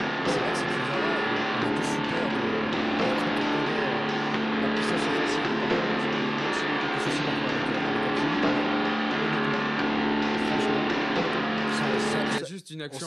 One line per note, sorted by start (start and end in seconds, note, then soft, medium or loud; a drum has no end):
0.00 0.91 D2 medium
0.00 0.92 A2 medium
0.00 0.94 D3 medium
0.00 kick medium
0.00 ride medium
0.25 0.71 F1 loud
0.25 snare loud
0.25 ride loud
0.68 ride medium
0.92 1.39 C2 medium
0.92 1.61 D2 medium
0.92 1.60 A2 medium
0.92 1.63 D3 medium
0.92 ride medium
1.36 ride medium
1.61 1.90 D1 medium
1.61 2.74 D2 loud
1.61 2.70 A2 medium
1.61 2.71 D3 loud
1.61 kick loud
1.61 ride medium
2.04 2.21 F1 medium
2.04 ride medium
2.17 kick medium
2.30 2.75 F1 medium
2.30 ride medium
2.72 3.65 D2 medium
2.72 3.65 A2 loud
2.72 3.68 D3 loud
2.72 kick loud
2.72 ride medium
2.98 3.44 G1 loud
2.98 snare loud
2.98 ride loud
3.41 ride medium
3.65 3.94 A1 medium
3.65 4.32 D2 medium
3.65 4.32 A2 medium
3.65 4.34 D3 medium
3.65 ride medium
4.08 4.25 C2 medium
4.08 ride medium
4.32 4.80 D1 medium
4.32 5.46 D2 medium
4.32 5.42 A2 medium
4.32 5.42 D3 loud
4.32 kick loud
4.32 ride medium
4.76 ride medium
4.89 kick medium
4.89 snare soft
5.02 5.48 G1 medium
5.02 ride loud
5.43 6.37 D2 medium
5.43 6.37 A2 medium
5.43 6.40 D3 loud
5.43 kick medium
5.43 ride medium
5.69 6.15 F1 loud
5.69 snare loud
5.69 ride loud
6.12 ride medium
6.38 6.84 C2 loud
6.38 7.05 D2 medium
6.38 7.06 A2 medium
6.38 7.09 D3 medium
6.38 ride medium
6.81 ride medium
7.06 7.35 D1 medium
7.06 8.18 D2 medium
7.06 8.15 A2 medium
7.06 8.16 D3 loud
7.06 kick loud
7.06 crash medium
7.48 7.66 F1 loud
7.48 ride medium
7.62 kick medium
7.74 8.20 F1 medium
7.74 ride medium
8.16 9.09 D2 medium
8.16 9.09 A2 medium
8.16 9.12 D3 loud
8.16 kick medium
8.16 ride medium
8.42 8.88 G1 loud
8.42 snare loud
8.42 ride loud
8.85 ride medium
9.10 9.39 A1 loud
9.10 9.78 D2 medium
9.10 9.78 A2 medium
9.10 9.81 D3 medium
9.10 ride medium
9.53 9.70 C2 medium
9.53 ride medium
9.79 10.25 D1 medium
9.79 10.91 D2 medium
9.79 10.88 A2 medium
9.79 10.89 D3 loud
9.79 kick medium
9.79 ride medium
10.22 ride medium
10.35 kick medium
10.47 10.93 G1 medium
10.47 ride loud
10.89 11.81 D2 medium
10.89 11.81 A2 loud
10.89 11.84 D3 loud
10.89 kick medium
10.89 ride medium
11.15 11.61 F1 loud
11.15 snare loud
11.15 ride loud
11.58 ride medium
11.81 12.29 C2 loud
11.81 12.38 D2 medium
11.81 12.38 A2 medium
11.81 12.38 D3 medium
11.81 ride medium
12.26 ride medium